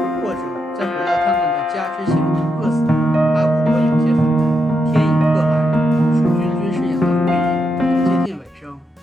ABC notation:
X:1
M:4/4
L:1/8
Q:1/4=116
K:Eb
V:1 name="Grand piano" clef=bass
F, z C F, f z C F, | E, z B, E, e z B, E, | E, z B, E, e z B, E, | F, z C F, f z C F, |]